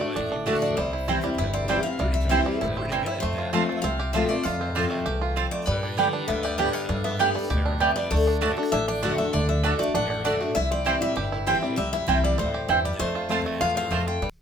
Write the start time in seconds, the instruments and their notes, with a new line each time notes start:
Already playing: five-string banjo D4, steel-string acoustic guitar D5
0.00 five-string banjo A3, steel-string acoustic guitar D4 F#4
0.16 upright bass A1, steel-string acoustic guitar A2, five-string banjo D4
0.32 five-string banjo D4
0.46 steel-string acoustic guitar D3 A3 D4 F#4, mandolin A3 F#4 D5 A5, five-string banjo A3
0.62 five-string banjo D4, steel-string acoustic guitar D5
0.77 upright bass C2, steel-string acoustic guitar C3 C5, five-string banjo G3
0.93 five-string banjo E4
1.08 steel-string acoustic guitar E3 G3 C4 E4, five-string banjo C4, mandolin C4 E4 C5 G5
1.24 five-string banjo G3, steel-string acoustic guitar C4 E4
1.38 upright bass G1, steel-string acoustic guitar G2 E5, five-string banjo E4
1.53 five-string banjo C4, steel-string acoustic guitar D5
1.68 steel-string acoustic guitar E3 G3 C4 E4 D5, five-string banjo G3, mandolin C4 E4 C5 G5
1.83 steel-string acoustic guitar C4 E4 F5
1.99 upright bass C2, steel-string acoustic guitar C3, five-string banjo G3
2.14 steel-string acoustic guitar E5
2.29 steel-string acoustic guitar E3 G3 C4 E4 C5, five-string banjo C4, mandolin C4 E4 C5 G5
2.46 five-string banjo G3
2.61 upright bass G1, steel-string acoustic guitar A2, five-string banjo E4
2.77 five-string banjo C4
2.92 steel-string acoustic guitar G2, five-string banjo G3, mandolin C4 E4 C5 G5
3.06 five-string banjo E4, steel-string acoustic guitar E5
3.20 steel-string acoustic guitar F2 C5, upright bass F2, five-string banjo A3
3.38 five-string banjo F4
3.53 steel-string acoustic guitar F3 A3 C4 F4, five-string banjo A3, mandolin C4 F4 C5 A5
3.69 five-string banjo F4
3.82 upright bass C2, steel-string acoustic guitar C3 F5, five-string banjo C4
3.99 five-string banjo G4
4.13 steel-string acoustic guitar F3 A3 C4 F4 E5, mandolin C4 F4 C5 A5, five-string banjo F4
4.29 five-string banjo A3, steel-string acoustic guitar C4 F4 D5
4.43 upright bass F2, steel-string acoustic guitar F2 F5, five-string banjo F4
4.61 five-string banjo C4
4.75 steel-string acoustic guitar F3 A3 C4 F4, mandolin C4 F4 C5 A5, five-string banjo G4
4.90 five-string banjo A3
5.06 upright bass C2, steel-string acoustic guitar E2, five-string banjo G4
5.21 five-string banjo F4
5.36 steel-string acoustic guitar F2, mandolin C4 F4 C5 A5, five-string banjo C4
5.51 five-string banjo A3, steel-string acoustic guitar D5
5.66 steel-string acoustic guitar G2 B4, upright bass G2, five-string banjo G3
5.83 five-string banjo D4
5.97 steel-string acoustic guitar D3 G3 B3 G4, five-string banjo G3, mandolin B3 G4 D5 G5
6.13 five-string banjo D4
6.28 upright bass D2, steel-string acoustic guitar D3 E5, five-string banjo B3
6.43 five-string banjo G4, steel-string acoustic guitar D5
6.58 steel-string acoustic guitar D3 G3 B3 G4 D5, mandolin B3 G4 D5 G5, five-string banjo D4
6.73 five-string banjo G3, steel-string acoustic guitar F5
6.89 steel-string acoustic guitar G2, upright bass G2, five-string banjo D4
7.04 five-string banjo B3, steel-string acoustic guitar E5
7.19 steel-string acoustic guitar D3 G3 B3 G4 D5, mandolin B3 G4 D5 G5, five-string banjo G4
7.34 five-string banjo G3, steel-string acoustic guitar B3 G4
7.50 upright bass D2, steel-string acoustic guitar B2, five-string banjo G4
7.66 five-string banjo D4
7.80 steel-string acoustic guitar C3, mandolin B3 G4 D5 G5, five-string banjo B3
7.96 five-string banjo G3, steel-string acoustic guitar D5
8.11 upright bass D2, steel-string acoustic guitar D3 A4, five-string banjo A3
8.27 five-string banjo D4
8.41 steel-string acoustic guitar D3 A3 D4 F#4, mandolin A3 F#4 D5 A5, five-string banjo A3
8.57 five-string banjo D4, steel-string acoustic guitar D4 F#4
8.72 upright bass A1, steel-string acoustic guitar A2 E5, five-string banjo D4
8.88 five-string banjo D4, steel-string acoustic guitar D5
9.03 steel-string acoustic guitar D3 A3 D4 F#4 F#5, five-string banjo A3, mandolin A3 F#4 D5 A5
9.18 five-string banjo D4, steel-string acoustic guitar D4 F#4 E5
9.33 upright bass D2, steel-string acoustic guitar D3 D5, five-string banjo D4
9.49 five-string banjo D4, steel-string acoustic guitar E5
9.63 steel-string acoustic guitar D3 A3 D4 F#4, mandolin A3 F#4 D5 A5, five-string banjo D4
9.79 five-string banjo A3, steel-string acoustic guitar D4 F#4 D5
9.94 upright bass A1, steel-string acoustic guitar A2 F#5, five-string banjo D4
10.10 five-string banjo D4
10.25 steel-string acoustic guitar D3 A3 D4 F#4 D5, mandolin A3 F#4 D5 A5, five-string banjo D4
10.41 five-string banjo A3, steel-string acoustic guitar D4 F#4
10.55 upright bass C2, steel-string acoustic guitar C3 E5, five-string banjo E4
10.71 five-string banjo C4, steel-string acoustic guitar D5
10.85 steel-string acoustic guitar E3 G3 C4 E4, mandolin C4 E4 C5 G5, five-string banjo G4
11.01 five-string banjo G3, steel-string acoustic guitar C4 E4 E5
11.16 upright bass G1, steel-string acoustic guitar G2, five-string banjo G4
11.32 five-string banjo E4
11.46 steel-string acoustic guitar E3 G3 C4 E4 G5, mandolin C4 E4 C5 G5, five-string banjo C4
11.61 five-string banjo G3, steel-string acoustic guitar C4 E4
11.76 upright bass C2, steel-string acoustic guitar C3 E5, five-string banjo G3
11.93 five-string banjo E4, steel-string acoustic guitar E5
12.07 upright bass C2, steel-string acoustic guitar E3 G3 C4 E4, five-string banjo G3, mandolin C4 E4 C5 G5
12.24 five-string banjo E4, steel-string acoustic guitar D5
12.38 upright bass D2, steel-string acoustic guitar A2 C5, five-string banjo C4
12.54 five-string banjo G4
12.68 upright bass E2, steel-string acoustic guitar G2, mandolin C4 E4 C5 G5, five-string banjo E4
12.85 five-string banjo G3, steel-string acoustic guitar D5
12.99 steel-string acoustic guitar F2 C5, upright bass F2, five-string banjo A3
13.15 five-string banjo F4
13.29 steel-string acoustic guitar F3 A3 C4 F4, five-string banjo C4, mandolin C4 F4 C5 A5
13.46 five-string banjo A3
13.61 upright bass E2, steel-string acoustic guitar E2 F5, five-string banjo F4
13.77 five-string banjo C4, steel-string acoustic guitar F5
13.91 steel-string acoustic guitar F2, upright bass F2, five-string banjo A3, mandolin C4 F4 C5 A5
14.07 five-string banjo F4, steel-string acoustic guitar G5
14.22 upright bass G2, steel-string acoustic guitar G2, five-string banjo G3